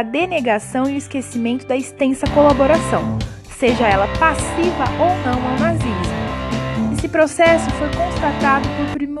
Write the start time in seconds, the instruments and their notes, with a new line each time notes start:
0.37 closed hi-hat
0.85 closed hi-hat
1.31 closed hi-hat
1.79 closed hi-hat
2.26 picked electric bass D1, distorted electric guitar D2 A2 D3, kick, open hi-hat
2.49 picked electric bass C2, distorted electric guitar C3 G3 C4, kick, open hi-hat
2.72 picked electric bass C2, distorted electric guitar C3 G3 C4, snare, open hi-hat
2.96 picked electric bass D1, distorted electric guitar D2 A2, open hi-hat
3.21 kick, open hi-hat
3.44 open hi-hat
3.67 picked electric bass D1, distorted electric guitar D2 A2 D3, snare, open hi-hat
3.91 picked electric bass C2, distorted electric guitar C3 G3 C4, kick, open hi-hat
4.15 kick, open hi-hat
4.38 picked electric bass D1, distorted electric guitar D2 A2 D3, kick, open hi-hat
4.62 snare, open hi-hat
4.86 picked electric bass G1, distorted electric guitar G2 D3 G3, kick, open hi-hat
5.09 open hi-hat
5.33 picked electric bass D1, distorted electric guitar D2 A2 D3, kick, open hi-hat
5.56 picked electric bass D1, distorted electric guitar D2 A2, snare, open hi-hat
5.80 picked electric bass F1, distorted electric guitar F2 C3 F3, kick, open hi-hat
6.03 picked electric bass D1, distorted electric guitar D2 A2 D3, kick, open hi-hat
6.27 picked electric bass C2, distorted electric guitar C3 G3 C4, open hi-hat
6.50 picked electric bass C2, distorted electric guitar C3 G3 C4, snare, open hi-hat
6.75 picked electric bass D1, distorted electric guitar D2 A2, open hi-hat
6.98 kick, open hi-hat
7.22 open hi-hat
7.45 picked electric bass D1, distorted electric guitar D2 A2 D3, snare, open hi-hat
7.69 picked electric bass C2, distorted electric guitar C3 G3 C4, kick, open hi-hat
7.93 kick, open hi-hat
8.16 picked electric bass D1, distorted electric guitar D2 A2 D3, kick, open hi-hat
8.40 snare, open hi-hat
8.63 picked electric bass G1, distorted electric guitar G2 D3 G3, kick, open hi-hat
8.88 open hi-hat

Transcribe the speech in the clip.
a denegação e o esquecimento da extensa colaboração, seja ela passiva ou não ao nazismo. Esse processo foi constatado por Primo